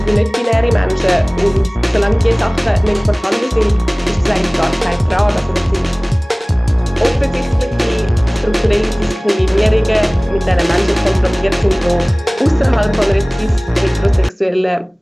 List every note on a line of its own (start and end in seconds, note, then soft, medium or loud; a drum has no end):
0.00 0.14 F1 medium
0.00 5.20 A#5 medium
0.00 5.21 C#6 medium
0.07 snare soft
0.16 kick medium
0.16 closed hi-hat medium
0.26 closed hi-hat soft
0.34 snare loud
0.34 closed hi-hat medium
0.44 snare soft
0.53 0.92 A#1 medium
0.53 kick medium
0.53 closed hi-hat medium
0.71 kick loud
0.71 closed hi-hat medium
0.90 1.64 F1 medium
0.90 closed hi-hat medium
1.00 snare medium
1.09 snare loud
1.09 closed hi-hat medium
1.19 kick medium
1.28 closed hi-hat medium
1.38 snare soft
1.46 open hi-hat medium
1.56 kick medium
1.65 closed hi-hat medium
1.75 2.01 A#1 medium
1.83 snare loud
1.83 closed hi-hat medium
1.94 snare medium
2.02 2.11 G#1 loud
2.02 closed hi-hat medium
2.12 2.20 A#1 medium
2.12 kick medium
2.21 2.41 A#1 loud
2.21 kick loud
2.21 closed hi-hat medium
2.31 snare soft
2.39 3.12 F1 medium
2.39 snare soft
2.39 closed hi-hat medium
2.58 snare loud
2.58 closed hi-hat medium
2.68 kick medium
2.76 kick medium
2.76 closed hi-hat medium
2.86 snare soft
2.95 snare soft
2.95 closed hi-hat medium
3.05 kick loud
3.05 closed hi-hat medium
3.13 snare soft
3.24 snare soft
3.24 closed hi-hat medium
3.32 snare loud
3.32 closed hi-hat medium
3.42 snare soft
3.51 3.90 A#1 medium
3.51 closed hi-hat medium
3.61 snare soft
3.69 kick medium
3.69 closed hi-hat medium
3.80 closed hi-hat soft
3.88 4.62 F1 medium
3.88 snare loud
3.88 closed hi-hat medium
3.98 snare soft
4.07 snare loud
4.07 closed hi-hat medium
4.17 kick medium
4.25 snare medium
4.25 closed hi-hat medium
4.36 snare loud
4.36 closed hi-hat medium
4.44 snare loud
4.44 closed hi-hat medium
4.54 snare loud
4.54 closed hi-hat medium
4.63 5.17 F1 loud
4.63 snare loud
4.63 closed hi-hat medium
4.73 snare loud
4.73 closed hi-hat medium
4.81 snare loud
4.81 closed hi-hat medium
4.92 snare medium
5.00 kick medium
5.00 closed hi-hat medium
5.10 snare soft
5.19 5.39 A#1 loud
5.19 14.29 F4 medium
5.19 14.29 G#4 medium
5.19 14.29 A#4 medium
5.19 11.13 C#5 medium
5.19 14.29 G#5 medium
5.19 11.17 G#6 medium
5.19 kick loud
5.19 closed hi-hat medium
5.29 snare soft
5.37 6.11 F1 medium
5.37 snare soft
5.37 closed hi-hat medium
5.55 snare loud
5.55 closed hi-hat medium
5.66 kick medium
5.74 snare medium
5.74 closed hi-hat medium
5.84 snare soft
5.84 snare medium
5.93 closed hi-hat medium
6.03 snare soft
6.12 kick medium
6.12 closed hi-hat medium
6.22 closed hi-hat soft
6.30 snare loud
6.30 closed hi-hat medium
6.41 snare soft
6.41 closed hi-hat soft
6.49 6.88 A#1 medium
6.49 kick medium
6.49 closed hi-hat medium
6.68 kick loud
6.68 closed hi-hat medium
6.78 closed hi-hat soft
6.86 7.60 F1 medium
6.86 closed hi-hat medium
6.96 snare medium
7.04 snare loud
7.04 closed hi-hat medium
7.15 kick medium
7.15 snare soft
7.23 closed hi-hat medium
7.34 snare soft
7.42 closed hi-hat medium
7.42 open hi-hat medium
7.52 kick medium
7.52 snare medium
7.60 closed hi-hat medium
7.71 7.97 A#1 medium
7.71 closed hi-hat soft
7.79 snare loud
7.79 closed hi-hat medium
7.90 snare medium
7.98 8.08 G#1 loud
7.98 closed hi-hat medium
8.08 8.16 A#1 medium
8.08 kick medium
8.16 8.37 A#1 loud
8.16 kick loud
8.16 closed hi-hat medium
8.27 snare soft
8.35 9.09 F1 medium
8.35 snare soft
8.35 closed hi-hat medium
8.53 snare loud
8.53 closed hi-hat medium
8.65 kick medium
8.72 snare medium
8.72 closed hi-hat medium
8.83 snare soft
8.83 snare medium
8.91 closed hi-hat medium
9.02 snare soft
9.10 snare soft
9.10 closed hi-hat medium
9.28 snare loud
9.28 closed hi-hat medium
9.39 kick medium
9.39 closed hi-hat soft
9.47 9.86 A#1 medium
9.47 snare soft
9.47 closed hi-hat medium
9.58 snare medium
9.66 kick loud
9.66 closed hi-hat medium
9.77 closed hi-hat soft
9.85 10.58 F1 medium
9.85 closed hi-hat medium
9.95 snare medium
10.03 snare loud
10.03 closed hi-hat medium
10.14 kick medium
10.14 snare medium
10.22 closed hi-hat medium
10.41 closed hi-hat medium
10.41 open hi-hat medium
10.50 kick medium
10.50 snare medium
10.59 snare loud
10.59 snare medium
10.59 closed hi-hat medium
10.64 snare medium
10.64 closed hi-hat medium
10.69 10.95 A#1 medium
10.69 snare medium
10.69 closed hi-hat medium
10.74 snare medium
10.74 closed hi-hat medium
10.78 snare loud
10.78 closed hi-hat medium
10.88 snare loud
10.88 closed hi-hat medium
10.96 11.06 G#1 loud
10.96 snare loud
10.96 closed hi-hat medium
11.06 11.14 A#1 medium
11.06 snare loud
11.06 closed hi-hat medium
11.15 11.35 A#1 loud
11.15 14.29 F5 medium
11.15 14.29 A#6 medium
11.15 kick loud
11.15 closed hi-hat medium
11.25 snare medium
11.33 12.07 F1 medium
11.33 snare soft
11.33 closed hi-hat medium
11.52 snare loud
11.52 closed hi-hat medium
11.63 kick medium
11.71 snare medium
11.71 closed hi-hat medium
11.81 snare soft
11.81 snare medium
11.90 closed hi-hat medium
12.00 snare soft
12.08 kick medium
12.08 closed hi-hat medium
12.19 closed hi-hat soft
12.27 snare loud
12.27 closed hi-hat medium
12.37 snare soft
12.37 closed hi-hat soft
12.45 12.84 A#1 medium
12.45 kick medium
12.45 closed hi-hat medium
12.63 kick loud
12.63 closed hi-hat medium
12.75 closed hi-hat soft
12.83 13.56 F1 medium
12.83 closed hi-hat medium
12.94 snare medium
13.01 snare loud
13.01 closed hi-hat medium
13.11 kick medium
13.11 snare medium
13.19 closed hi-hat medium
13.31 snare soft
13.38 closed hi-hat medium
13.38 open hi-hat medium
13.49 kick medium
13.49 snare medium
13.58 closed hi-hat medium
13.67 13.93 A#1 loud
13.67 closed hi-hat soft
13.75 snare loud
13.75 closed hi-hat medium
13.87 snare medium
13.94 14.04 G#1 loud
13.94 closed hi-hat medium
14.05 14.12 A#1 medium
14.05 kick medium
14.13 14.29 A#1 loud
14.13 kick loud
14.13 closed hi-hat medium
14.24 snare soft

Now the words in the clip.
für nicht-binäre Menschen. Und solange diese Sachen nicht vorhanden sind, ist das eigentlich gar keine Frage. Also das sind offensichtliche strukturelle Diskriminierungen, mit denen Menschen konfrontiert sind, die außerhalb von einer cis-heterosexuellen